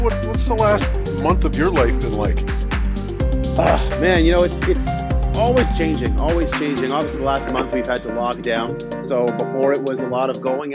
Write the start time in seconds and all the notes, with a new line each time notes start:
Already playing: G1 D3 G3 A#3 F4
0.10 G3 D5, clap, open hi-hat, cabasa
0.23 F4, closed hi-hat, high conga, cabasa
0.34 C4, kick, closed hi-hat, cabasa
0.47 C4, closed hi-hat
0.58 C3, open hi-hat, cabasa
0.70 G4, closed hi-hat, cabasa
0.82 C5, kick, clap, closed hi-hat, cabasa
0.94 G4, closed hi-hat
1.05 G4 A#4, open hi-hat, low conga, cabasa
1.18 G3, closed hi-hat, cabasa
1.30 G1 G3 G4, kick, closed hi-hat, cabasa
1.42 G3, closed hi-hat
1.53 G3, open hi-hat, low conga, cabasa
1.66 F4, closed hi-hat, cabasa
1.77 C4 G4, kick, clap, closed hi-hat, cabasa
1.89 C4, closed hi-hat
2.01 C3, open hi-hat, cabasa
2.13 G4, closed hi-hat, cabasa
2.25 C5, kick, closed hi-hat, cabasa
2.37 G4, closed hi-hat
2.48 G4, kick, clap, open hi-hat, cabasa
2.61 G3, closed hi-hat, cabasa
2.72 G3, kick, clap, closed hi-hat, cabasa
2.85 G3, closed hi-hat
2.96 G3, open hi-hat, high conga, cabasa
3.08 F4, closed hi-hat, cabasa
3.20 C2 D#3 C4 G4 C5, kick, closed hi-hat, cabasa
3.32 C4, closed hi-hat
3.44 C3, open hi-hat, high conga, low conga, cabasa
3.56 G4, closed hi-hat, low conga, cabasa
3.67 C5, kick, clap, closed hi-hat, cabasa
3.80 G4, closed hi-hat
3.91 G4 D5, clap, open hi-hat, cabasa
4.04 G3, closed hi-hat, high conga, cabasa
4.15 G3, kick, closed hi-hat, cabasa
4.27 G3, closed hi-hat
4.39 G3, open hi-hat, cabasa
4.51 F4, closed hi-hat, cabasa
4.63 C4, kick, clap, closed hi-hat, cabasa
4.75 C4, closed hi-hat
4.86 C3 F5, open hi-hat, low conga, cabasa
4.99 G4, closed hi-hat, cabasa
5.10 C2 C5, kick, closed hi-hat, cabasa
5.23 G4, closed hi-hat
5.34 G4, open hi-hat, high conga, low conga, cabasa
5.46 G3, closed hi-hat, low conga, cabasa
5.58 G3 G5, kick, clap, closed hi-hat, cabasa
5.70 G3, closed hi-hat, high conga
5.82 G3, open hi-hat, cabasa
5.94 F4, closed hi-hat, high conga, cabasa
6.06 C4, kick, closed hi-hat, cabasa
6.18 C4, closed hi-hat
6.29 F4, kick, clap, open hi-hat, cabasa
6.42 C5, closed hi-hat, cabasa
6.53 C4, clap, closed hi-hat, cabasa
6.66 C4, closed hi-hat
6.76 F4, open hi-hat, high conga, cabasa
6.89 G4, closed hi-hat, cabasa
7.01 D3 F3 A#3 C4 D4 F4 A#4 D5, closed hi-hat, impact
7.13 C4
7.25 C3
7.37 A#3 D4 F4 G4 F5, closed hi-hat
7.49 C5, closed hi-hat
7.61 G4
7.72 A#3 D4 F4 G4 D5
7.85 G3, closed hi-hat
7.96 G3, closed hi-hat
8.08 G3 A#3 D4 F4 D5
8.20 G3
8.32 F4, closed hi-hat
8.44 C4, closed hi-hat
8.56 A#3 C4 D4 F4 F5
8.68 C3 A#4
8.80 G4, closed hi-hat
8.91 A#3 D4 F4 G4 C5 D5, closed hi-hat
9.04 G4
9.15 G4
9.28 G3 A#3 D4 F4 F5, closed hi-hat
9.39 G3 G4, closed hi-hat
9.51 G3
9.63 G3 A#3 D4 F4 D5
9.75 F4, closed hi-hat
9.87 C4, closed hi-hat
9.99 A#3 C4 D4 F4 D5
10.10 C3
10.23 G4, closed hi-hat
10.34 C5, closed hi-hat
10.47 A#3 D4 F4 G4 F5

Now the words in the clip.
What what's the last month of your life been like? Ah, man, you know it's it's always changing, always changing. Obviously, the last month we've had to lock down. So before it was a lot of going